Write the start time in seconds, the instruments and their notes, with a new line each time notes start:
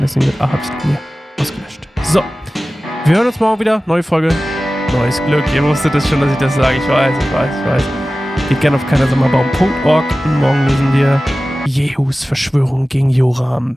0.20 snare, crash
0.49 overdriven electric guitar E2 B2 E3 G#3 B3 G#4
0.79 crash
1.38 snare, crash
1.97 overdriven electric guitar E2 B2 E3 G#3 B3, kick, crash
2.01 overdriven electric guitar G#4
2.55 snare, crash
2.84 overdriven electric guitar E2 B2 E3 G#3 B3 G#4
3.14 crash
4.29 overdriven electric guitar G2 D3 G3 B3, transistor combo organ G4, kick, snare, crash
4.34 overdriven electric guitar D4 G4
4.57 overdriven electric guitar G3 B3, transistor combo organ B4
4.62 overdriven electric guitar D4 G4
4.88 overdriven electric guitar G2 D3 G3 B3, kick, snare, open hi-hat
4.92 overdriven electric guitar D4 G4
5.02 overdriven electric guitar B3 D4 G4
5.06 overdriven electric guitar G3
5.17 muted overdriven electric guitar stroke
5.31 overdriven electric guitar B3 D4 G4
5.36 overdriven electric guitar G3
5.44 transistor combo organ D5, kick, snare, open hi-hat
5.73 overdriven electric guitar G3 B3, transistor combo organ E5
5.77 overdriven electric guitar D4 G4
6.04 overdriven electric guitar G2 D3 G3 B3 D4 G4, transistor combo organ D5, kick, snare, open hi-hat
6.18 overdriven electric guitar B3 D4 G4
6.23 overdriven electric guitar G3
6.30 overdriven electric guitar G3 B3 D4
6.36 overdriven electric guitar G4
6.47 overdriven electric guitar D4 G4
6.51 overdriven electric guitar G3 B3
6.60 overdriven electric guitar G2 D3 G3 B3, transistor combo organ B4, kick, snare, open hi-hat
6.65 overdriven electric guitar D4 G4
6.89 overdriven electric guitar G3 B3 D4
6.94 overdriven electric guitar G4
7.18 overdriven electric guitar G2 D3 G3 B3 D4, transistor combo organ G4, kick, snare, open hi-hat
7.23 overdriven electric guitar G4
7.32 overdriven electric guitar D4 G4
7.36 overdriven electric guitar G3 B3
7.48 muted overdriven electric guitar stroke
7.63 overdriven electric guitar B3 D4 G4
7.67 overdriven electric guitar G3
7.79 kick, snare, open hi-hat
8.06 overdriven electric guitar G3 B3 D4
8.10 overdriven electric guitar G4
8.35 overdriven electric guitar G2 D3 G3 B3 D4, kick, snare, open hi-hat
8.40 overdriven electric guitar G4
8.51 overdriven electric guitar B3 D4 G4
8.55 overdriven electric guitar G3
8.65 overdriven electric guitar E2 B2 E3 B3 E4
8.69 overdriven electric guitar G#4
8.80 overdriven electric guitar B3 E4 G#4
8.85 overdriven electric guitar E3
8.93 overdriven electric guitar E2 B2 E3 B3 E4 G#4, kick, snare, crash
8.99 transistor combo organ G#4
9.22 overdriven electric guitar E3 B3 E4, transistor combo organ B4
9.27 overdriven electric guitar G#4
9.50 overdriven electric guitar E2 B2 E3 B3, kick, snare, open hi-hat
9.54 overdriven electric guitar E4 G#4
9.65 overdriven electric guitar E3 B3 E4 G#4
9.82 muted overdriven electric guitar stroke
9.95 overdriven electric guitar B3 E4 G#4
9.99 overdriven electric guitar E3
10.09 transistor combo organ E5, kick, snare, open hi-hat
10.38 overdriven electric guitar E3 B3 E4 G#4
10.42 transistor combo organ F#5
10.66 overdriven electric guitar E2 B2 E3, transistor combo organ E5, kick, snare, open hi-hat
10.71 overdriven electric guitar B3 E4 G#4
10.83 overdriven electric guitar B3 E4 G#4
10.87 overdriven electric guitar E3
10.98 overdriven electric guitar E3 B3 E4 G#4
11.12 overdriven electric guitar E3 B3 E4 G#4
11.25 overdriven electric guitar E2 B2 E3, transistor combo organ C#5, kick, snare, open hi-hat
11.29 overdriven electric guitar B3 E4 G#4
11.55 overdriven electric guitar E3 B3 E4
11.61 overdriven electric guitar G#4